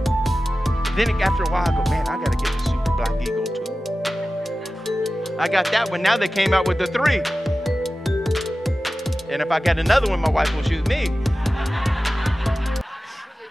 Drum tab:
HH |x-----------o-----------x-----------x-----------x-----------x-----------x-----------x-----------|x-----------o-----------x-----------x---x---x---x---x---x---x-----------x-----------x-----------|x-----------x-----------x-----------x-----------x-----------------------x-----------x-----------|x-----------x-----------x-----------x-----------x-----------x-----------x-----x-----x-----x-----|
CP |------------------------------------------------x-----------------------------------------------|------------------------------------------------x-----------------------------------------------|------------------------------------------------x-----------------------------------------------|------------------------------------------------x-----------------------------------------------|
SD |------------------------------------------------------------------------------------------------|------------------------------------r-----------------------------------------------r-----------|------------------------------------------------------------------------------------------------|------------------------------------------------------------------------------------------------|
BD |o-----------o-----------------------o-----------------------o-----------o-----------------------|o-----------o-----------------------o-----------------------o-----------o-----------------------|------------------------------------------------------------------------------------------------|------------------------------------------------------------------------------------------------|

HH |x-----------x-----------x-----------x-----------x-----------------------x-----------x-----------|x-----------x--x--x--x--x-----------x-----------x---x---x---x---x---x---------------------------|x-----------o-----------x-----------x-----------x-----------------------x-----------x-----------|x-----------x-----------x-----------x-----------x-----------x-----------x-----x-----x-----x-----|
CP |------------------------------------------------x-----------------------------------------------|------------------x-----------------------------x-----------------------------------------------|------------------------------------------------x-----------------------------------------------|------------------------------------------------x-----------------------------------------------|
SD |------------------------------------------------------------------------------------------------|------------------------------------------------------------------------------------------------|------------------------------------------------------------------------------------------------|------------------------------------------------------------------------------------------------|
BD |o-----------o-----------------------o-----------------------o-----------o-----------------------|o-----------o-----------------------o-----------------------o-----------------------------------|o-----------o-----------------------o-----------------------o-----------o-----------------------|o-----------o-----------------------o-----------------------o-----------o-----------------------|